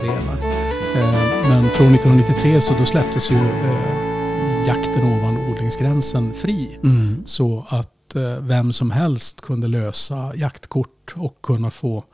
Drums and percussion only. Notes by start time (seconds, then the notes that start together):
0.20 brush sweep, snare
0.51 snare, hi-hat pedal
0.82 brush sweep, snare
1.13 snare, hi-hat pedal
1.43 brush sweep, snare
1.75 snare, hi-hat pedal
1.94 snare
2.06 brush sweep, snare
2.36 snare, hi-hat pedal
2.56 snare
2.68 brush sweep, snare
2.99 snare, hi-hat pedal
3.18 snare
3.29 kick, crash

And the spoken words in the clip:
renar. Eh, men från 1993 så då släpptes ju eh, jakten ovan odlingsgränsen fri Mm. så att vem som helst kunde lösa jaktkort och kunna få